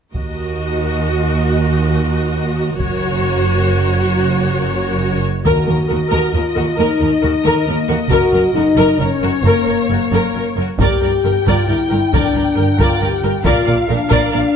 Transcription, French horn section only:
5.45 6.31 F#4 medium
6.34 6.79 F4 medium
6.78 7.65 D#4 medium
7.67 8.10 A#3 medium
8.10 8.54 F#4 medium
8.54 8.98 D#4 medium
8.99 9.44 C#4 medium
9.43 10.56 A#3 medium
10.80 11.43 G4 medium
11.47 11.69 F4 medium
11.67 12.12 E4 medium
12.12 12.79 D4 medium
12.79 13.01 F4 medium
13.02 13.46 G4 medium
13.46 13.89 F4 medium
13.89 14.31 D4 medium
14.33 14.55 D4 medium

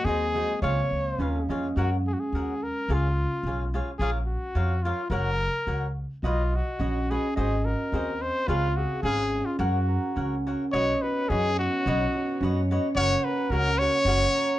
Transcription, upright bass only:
0.05 0.42 D#2 loud
0.62 0.81 C#2 medium
0.91 1.16 C#2 medium
1.18 1.46 D#2 medium
1.49 1.74 F2 medium
1.76 2.13 F#2 medium
2.32 2.69 D#2 medium
2.89 3.25 C#2 medium
3.43 3.79 B1 medium
3.99 4.35 A#1 medium
4.55 4.91 F2 medium
5.10 5.47 F#1 medium
5.67 6.04 C#2 medium
6.23 6.60 B1 medium
6.80 7.16 A#1 medium
7.37 7.74 G#1 medium
7.92 8.29 D#2 medium
8.48 8.84 C#2 medium
9.03 9.39 G#1 medium
9.59 9.96 F#2 medium
10.16 10.54 C#2 medium
10.73 10.93 B1 medium
11.30 11.66 F#2 medium
11.86 12.05 B1 medium
12.41 12.76 F#2 medium
12.95 13.14 F#1 medium
13.50 13.86 C#2 medium
14.05 14.24 F#1 medium

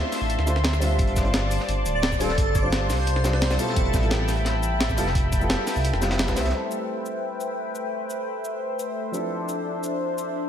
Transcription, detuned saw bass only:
0.21 0.37 A1 medium
0.39 0.98 D2 medium
0.99 1.59 G1 loud
1.68 1.84 G1 medium
1.86 2.36 D1 loud
2.38 2.91 G1 loud
2.90 3.58 C2 medium
3.76 3.92 F1 medium
3.94 4.97 A1 medium
4.98 5.57 F1 medium
5.76 5.92 C2 medium
5.93 6.38 F1 medium
6.37 6.45 C2 medium
6.45 6.53 C2 loud

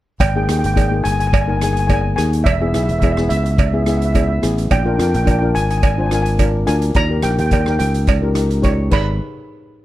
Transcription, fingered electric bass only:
0.20 0.47 G#1 medium
0.49 0.63 D#2 medium
0.65 1.02 G#1 medium
1.06 2.14 G1 medium
2.18 2.44 D#2 medium
2.46 2.72 E1 medium
2.74 2.88 B1 medium
2.89 3.27 E1 medium
3.31 4.39 C#2 medium
4.43 4.69 A1 medium
4.71 4.97 A#1 loud
4.99 5.13 F2 medium
5.15 5.52 A#1 medium
5.56 6.64 G#1 medium
6.68 6.94 D2 medium
6.95 7.22 D#2 medium
7.24 7.38 A#1 medium
7.39 7.77 D#2 medium
7.80 8.89 C#2 medium
8.92 9.19 G#1 medium

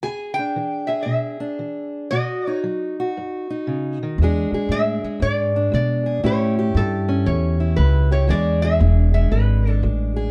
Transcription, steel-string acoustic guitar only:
0.03 0.52 E2 medium
0.03 0.87 G#4 medium
0.39 1.39 D4 soft
0.56 1.04 E3 medium
0.88 2.08 G#4 medium
1.06 1.55 B2 medium
1.40 2.08 D4 medium
1.59 2.08 E3 soft
2.12 2.60 B2 medium
2.12 2.98 F#4 medium
2.47 3.49 D#4 medium
2.64 3.12 F#3 medium
3.00 4.17 F#4 medium
3.17 3.64 F#2 medium
3.50 4.17 D#4 medium
3.67 4.01 C#3 medium
4.03 4.19 D#3 medium
4.22 4.68 E2 medium
4.22 5.03 G#3 medium
4.22 5.55 D4 medium
4.22 4.53 G#4 medium
4.54 6.05 G#4 medium
4.71 5.18 E2 medium
5.04 6.23 G#3 medium
5.20 5.69 E2 medium
5.56 6.22 D4 medium
5.72 6.20 E2 medium
6.06 6.22 G#4 medium
6.23 6.72 A2 medium
6.23 7.07 C#4 medium
6.23 7.60 E4 medium
6.23 6.57 G4 medium
6.59 8.10 G4 medium
6.76 7.24 A2 medium
7.08 8.27 C#4 medium
7.27 7.75 A2 medium
7.60 8.29 E4 medium
7.76 8.25 A2 medium
8.11 8.27 G4 medium
8.27 8.76 E2 medium
8.27 9.14 G#3 medium
8.27 9.66 D4 medium
8.27 8.64 G#4 medium
8.65 10.15 G#4 medium
8.79 9.28 E2 medium
9.14 10.31 G#3 medium
9.32 9.80 E2 medium
9.67 10.31 D4 medium
9.83 10.31 E2 medium
10.16 10.31 G#4 medium

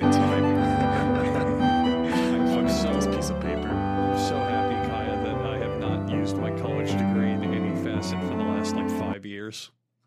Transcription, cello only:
0.00 1.56 D3 medium
1.58 2.13 E3 medium
2.12 2.65 F#3 medium
2.64 3.16 G3 medium
3.17 3.69 F#3 medium
3.71 5.29 B3 medium
5.31 5.60 C3 soft
5.59 5.85 D3 soft
5.85 5.93 E3 medium
6.11 6.19 D3 medium
6.37 6.63 E3 medium
6.64 6.91 D3 medium
6.89 7.13 G3 medium
7.14 7.22 G3 medium
7.42 7.69 F#3 medium
7.68 7.94 E3 medium
7.94 8.31 F#3 medium
8.32 9.13 A3 medium

